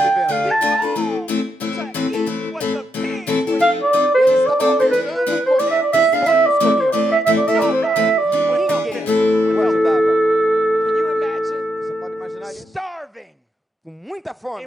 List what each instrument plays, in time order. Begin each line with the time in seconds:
Already playing: clarinet G5
0.28 steel-string acoustic guitar D3 A3 D4 F4 A4, clarinet F5
0.51 clarinet A5
0.61 steel-string acoustic guitar D3 A3 D4 F4 A4
0.82 steel-string acoustic guitar D4 F4 A4
0.95 steel-string acoustic guitar A2 E3 A3 C4 E4 A4
1.28 steel-string acoustic guitar A2 E3 A3 C4 E4 A4
1.60 steel-string acoustic guitar A2 E3 A3 C4 E4 A4
1.94 steel-string acoustic guitar A2 E3 A3 C4 E4 A4
2.13 steel-string acoustic guitar A3 C4 E4 A4
2.26 steel-string acoustic guitar A2 E3 A3 C4 E4 A4
2.60 steel-string acoustic guitar A2 E3 A3 C4 E4 A4
2.94 steel-string acoustic guitar A2 E3 A3 C4 E4 A4
3.27 steel-string acoustic guitar A2 E3 A3 C4 E4 A4
3.47 steel-string acoustic guitar A3 C4 E4 A4
3.59 steel-string acoustic guitar F3 C4 D#4 A4, clarinet F5
3.82 clarinet D5
3.93 steel-string acoustic guitar F3 C4 D#4 A4
4.14 clarinet C5
4.27 steel-string acoustic guitar F3 C4 D#4 A4
4.46 clarinet D5
4.60 steel-string acoustic guitar F3 C4 D#4 A4, clarinet D5
4.80 steel-string acoustic guitar C4 D#4 A4, clarinet C5
4.91 steel-string acoustic guitar E3 B3 D4 G#4, clarinet B4
5.15 clarinet B4
5.27 steel-string acoustic guitar E3 B3 D4 G#4
5.46 clarinet C5
5.59 steel-string acoustic guitar E3 B3 D4 G#4, clarinet D5
5.71 clarinet E5
5.82 clarinet D5
5.93 steel-string acoustic guitar E3 B3 D4 G#4, clarinet E5
6.12 steel-string acoustic guitar B3 D4 G#4, clarinet F5
6.26 steel-string acoustic guitar A2 E3 A3 C4 E4 A4, clarinet E5
6.46 clarinet D5
6.60 steel-string acoustic guitar A2 E3 A3 C4 E4 A4
6.80 clarinet C5
6.92 steel-string acoustic guitar A2 E3 A3 C4 E4 A4, clarinet D5
7.12 clarinet E5
7.26 steel-string acoustic guitar A2 E3 A3 C4 E4 A4, clarinet E5
7.37 clarinet D5
7.48 steel-string acoustic guitar A3 C4 E4 A4, clarinet E5
7.59 steel-string acoustic guitar A2 E3 A3 C4 E4 A4, clarinet D5
7.72 clarinet C5
7.83 clarinet E5
7.96 steel-string acoustic guitar A2 E3 A3 C4 E4 A4
8.18 clarinet D5
8.32 steel-string acoustic guitar E3 B3 D4 G#4
8.69 steel-string acoustic guitar E3 B3 D4 G#4
8.92 steel-string acoustic guitar B3 D4 G#4
9.06 steel-string acoustic guitar A2 E3 A3 C4 E4 A4, clarinet A4